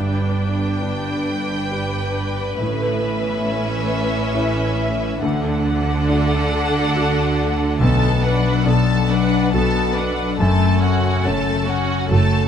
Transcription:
Already playing: G1 G2 D4 B4 G5
0.24 B3
0.54 D3
0.82 D4
1.13 D3
1.43 D4
1.71 G4 B4
2.03 D4
2.33 D3
2.60 A1 A2 C#4 E5
2.91 B3
3.19 E3
3.47 C#4
3.77 E3
4.05 C#4
4.34 E4 B4
4.64 C#4
4.94 E3
5.22 D2 D3 D4 A4 F#5
5.52 D4
5.81 A3
6.09 D4 F#4
6.39 A3
6.67 F#4
6.95 F#4 A4
7.23 F#4
7.52 A3
7.81 B1 B2 B3 A4 A5
8.09 A3
8.23 D4 B4 F#5
8.38 F#3
8.66 B1 B2 B3 D4 A4 A5
8.95 F#3
9.10 D4 B4 F#5
9.24 D4
9.52 B1 B2 B3 F#4 A4 A5
9.82 D4
9.95 D4 B4 F#5
10.38 F#1 F#2 A3 A4 A5
10.68 A3
10.81 C#4 F#4 F#5
10.97 C#3
11.24 F#1 F#2 A3 C#4 A4 A5
11.55 C#3
11.67 C#4 F#4 F#5
11.83 C#4
12.11 F#1 F#2 A3 F#4 A4 A5
12.41 C#4

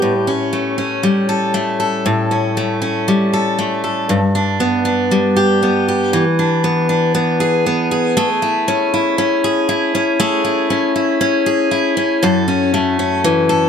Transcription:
Already playing: G3 B3 D4 G4
0.02 A2
0.27 C#4
0.53 A3
0.78 C#4
1.03 G3
1.29 A4
1.54 A3
1.80 A4
2.06 A2
2.31 C#4
2.57 A3
2.82 C#4
3.08 G3
3.33 A4
3.59 A3
3.84 A4
4.09 G2
4.35 D4
4.60 B3
4.85 D4
5.11 G3
5.36 G4
5.63 B3
5.88 G4
6.13 E3
6.39 D4
6.64 B3
6.89 D4
7.15 B3
7.40 G#4
7.66 B3
7.91 G#4
8.17 A3 G#4
8.42 E4
8.68 C#4
8.94 E4
9.18 C#4
9.44 G#4
9.69 E4
9.95 C#4
10.20 A3 G#4
10.45 E4
10.70 C#4
10.96 E4
11.21 C#4
11.46 G#4
11.71 E4
11.97 C#4
12.23 F#2 A4
12.48 C#4
12.74 A3
12.99 C#4
13.24 E3
13.49 A4

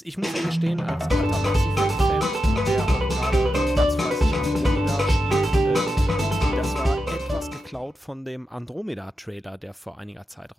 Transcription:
0.22 snare
0.34 snare
0.44 high tom
0.66 mid tom
0.78 mid tom
0.88 floor tom
1.00 floor tom
1.10 G1 G2 B3 D4 G4 B4, kick, cross-stick, closed hi-hat, low agogo, shekere
1.23 A4
1.32 D4, closed hi-hat, high conga, shekere
1.44 B4, cross-stick, closed hi-hat, low agogo
1.54 D3 A4, kick, closed hi-hat, shekere
1.77 B3 G4, cross-stick, closed hi-hat, high conga, low conga, low agogo, shekere
1.89 A4, closed hi-hat
1.99 D2 G2 B3 G4, kick, closed hi-hat, shekere
2.21 B3 B4, cross-stick, closed hi-hat, high conga, low agogo, shekere
2.33 A4, closed hi-hat
2.43 G1 A2, kick, closed hi-hat, shekere
2.56 B4, cross-stick, high conga, low agogo
2.65 B2 G4, closed hi-hat, low conga, shekere
2.78 A4, closed hi-hat, high conga
2.88 C2 C3 G4, muted nylon-string guitar stroke, kick, cross-stick, closed hi-hat, low agogo, shekere
3.01 B4
3.10 G4 A4, closed hi-hat, high conga, shekere
3.22 cross-stick, closed hi-hat, low agogo
3.32 G3 G4, kick, closed hi-hat, shekere
3.46 B4
3.54 D4 C5, cross-stick, closed hi-hat, high conga, low conga, low agogo, shekere
3.66 closed hi-hat
3.76 D2 D3 D4 F#4 D5, kick, closed hi-hat, shekere
3.98 F#4, cross-stick, closed hi-hat, high conga, low agogo, shekere
4.11 B4, closed hi-hat
4.21 D2 A3 A4, kick, closed hi-hat, shekere
4.33 B4, cross-stick, high conga, low agogo
4.43 D4, closed hi-hat, low conga, shekere
4.55 muted clean electric guitar stroke, closed hi-hat, high conga
4.65 G1 G2 B3 D4 G4 B4, kick, cross-stick, closed hi-hat, low agogo, shekere
4.77 A4
4.87 D4, closed hi-hat, high conga, shekere
4.99 B4, cross-stick, closed hi-hat, low agogo
5.08 D3 A4, kick, closed hi-hat, shekere
5.30 B3 G4, cross-stick, closed hi-hat, high conga, low conga, low agogo, shekere
5.43 A4, closed hi-hat
5.53 D2 G2 D4 G4, kick, closed hi-hat, shekere
5.75 B3 B4, cross-stick, closed hi-hat, high conga, low agogo, shekere
5.87 A4, closed hi-hat
5.97 G1 D3, kick, closed hi-hat, shekere
6.09 B4, cross-stick, high conga, low agogo
6.19 E4 A4, closed hi-hat, low conga, shekere
6.31 A4, closed hi-hat, high conga
6.41 C2 D4 G4, muted nylon-string guitar stroke, kick, cross-stick, closed hi-hat, low agogo, shekere
6.53 B4
6.63 G4 A4, closed hi-hat, high conga, low conga, shekere
6.75 cross-stick, closed hi-hat, low agogo
6.85 G3 G4, kick, closed hi-hat, shekere
6.97 B4
7.07 B3 C5, cross-stick, closed hi-hat, high conga, low conga, low agogo, shekere
7.19 D4, closed hi-hat
7.29 D2 D3 D4 F#4 D5, kick, closed hi-hat, shekere
7.42 A4
7.51 F#4, cross-stick, closed hi-hat, high conga, low conga, low agogo, shekere
7.64 B4, closed hi-hat
7.73 E2 A3 A4, kick, closed hi-hat, shekere
7.85 B4, cross-stick, high conga, low agogo
7.96 D2 D4, closed hi-hat
8.08 A4, closed hi-hat, high conga

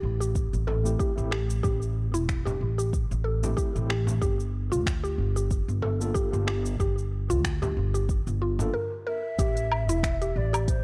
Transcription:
Already playing: G4
0.03 A1
0.20 G4, shaker
0.35 kick, shaker
0.53 A1, shaker
0.67 A4, frame drum
0.84 A3 C4 E4 G4, shaker
0.99 G4, kick, shaker
1.16 A1 A3 C4 E4 G4, shaker
1.31 G4, finger snap
1.50 shaker
1.63 A1 G4, kick, shaker
1.82 shaker
2.14 E1 E4, shaker
2.29 finger snap, kick, shaker
2.45 G4, frame drum, shaker
2.61 A1
2.78 G4, shaker
2.93 kick, shaker
3.11 A1, shaker
3.24 A4
3.43 A3 C4 E4 G4, frame drum, shaker
3.57 G4, kick, shaker
3.75 A1 A3 C4 E4 G4, shaker
3.90 G4, finger snap
4.07 frame drum, shaker
4.22 G1 G4, kick, shaker
4.40 shaker
4.72 D2 F4, shaker
4.86 finger snap, kick, shaker
5.04 G4, shaker
5.18 G1
5.36 G4, shaker
5.51 kick, shaker
5.68 G1, shaker
5.82 A4, frame drum
6.00 A#3 D4 F4 A4, shaker
6.14 G4, kick, shaker
6.32 G1 A#3 D4 F4 G4, shaker
6.47 G4, finger snap
6.66 shaker
6.80 G1 G4, kick, shaker
6.98 shaker
7.30 D2 F4, shaker
7.44 finger snap, kick, shaker
7.62 G4, frame drum, shaker
7.77 G1
7.94 G4, shaker
8.09 kick, shaker
8.27 G1, shaker
8.42 F4
8.59 A#3 D4 F4 A4, frame drum, shaker
8.74 A#4
9.07 A#4 E5
9.39 A1 G4, kick, closed hi-hat, shaker
9.57 closed hi-hat, shaker
9.72 low woodblock
9.89 E1 E4, closed hi-hat, shaker
10.03 finger snap, kick, closed hi-hat, shaker
10.22 G4, closed hi-hat, shaker
10.36 A1 D5
10.53 G4, closed hi-hat, low woodblock, shaker
10.68 C5, kick, closed hi-hat, shaker

